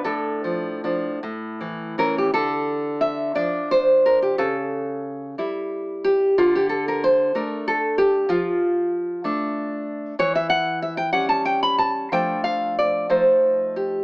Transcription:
\new Staff \with { instrumentName = "Nylon-string guitar" } { \time 6/8 \key d \minor \tempo 4. = 61 << { <d' a'>4. r4 bes'16 g'16 | a'4 e''8 d''8 c''8 bes'16 g'16 | a'2~ a'8 g'8 | f'16 g'16 a'16 bes'16 c''8 bes'8 a'8 g'8 |
f'2~ f'8 r8 | cis''16 e''16 fis''8 e''16 g''16 fis''16 a''16 g''16 b''16 a''8 | g''8 f''8 d''8 c''4 g'8 | } \\ { a,8 f8 <f d'>8 a,8 e8 <e cis'>8 | d4. <f d'>4. | cis4. <g e'>4. | d4. <a d'>4. |
f4. <a d'>4. | e4. <g cis'>4. | <f a d'>4. <f a ees'>4. | } >> }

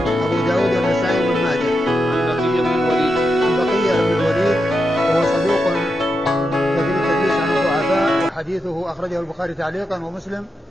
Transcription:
<<
  \new Staff \with { instrumentName = "Analog synth pad" } { \time 4/4 \key a \lydian \tempo 4 = 116 << { <cis'' e'' b''>2.~ <cis'' e'' b''>8 <fis'' e'''>8~ | <fis'' e'''>2.~ <fis'' e'''>8 <a'' cis'''>8~ | <a'' cis'''>1 | <gis'' e'''>1 | } \\ { a'2.~ a'8 b'8~ | b'1~ | b'1 | cis''1 | } >> }
  \new Staff \with { instrumentName = "Alto saxophone" } { \time 4/4 \key a \lydian a'4 b'8 cis''8 b'8 b'8 a'8 gis'8~ | gis'8 fis'8 fis'2 a'4 | cis''4 dis''8 e''8 cis''8 cis''8 b'8 r8 | r8 gis'8 gis'2 e'4 | }
  \new Staff \with { instrumentName = "FM electric piano" } { \time 4/4 \key a \lydian << { <dis' b'>16 r2. r8. | r1 | r1 | r1 | } \\ { <b cis' e' a'>8 <b cis' e' a'>8 <b cis' e' a'>8 <b cis' e' a'>8 <b cis' e' a'>8 <b cis' e' gis'>8 <b cis' e' a'>8 <b e' fis' b'>8~ | <b e' fis' b'>8 <b e' fis' b'>8 <b e' fis' b'>8 <b e' fis' b'>8 <b e' fis' b'>8 <b e' fis' a'>8 <b e' fis' b'>8 <cis' e' a' b'>8~ | <cis' e' a' b'>8 <cis' e' a' b'>8 <cis' e' a' b'>8 <cis' e' a' b'>8 <cis' e' a' b'>8 <cis' e' a' b'>8 <cis' e' a' b'>8 <cis' e' a' cis''>8 | <cis' e' gis' cis''>8 <cis' e' gis' cis''>8 <cis' e' gis' cis''>8 <cis' e' gis' cis''>8 <cis' e' gis' cis''>8 <cis' e' gis' cis''>8 <cis' e' gis' cis''>8 <cis' e' gis' cis''>8 | } >> }
  \new Staff \with { instrumentName = "FM electric piano" } { \clef bass \time 4/4 \key a \lydian a,4. r2 b,8~ | b,4 r2 r8 a,8~ | a,4 r2. | cis4. r2 r8 | }
  \new Staff \with { instrumentName = "Clean electric guitar" } { \time 4/4 \key a \lydian e8 cis'8 b8 cis'8 b8 a'8 cis'8 e8 | e8 e'8 b8 e'8 b8 fis'8 e'8 e8 | e8 cis'8 b8 cis'8 b8 a'8 cis'8 a'8 | e8 cis'8 gis8 cis'8 gis8 gis'8 cis'8 fis'16 gis'16 | }
>>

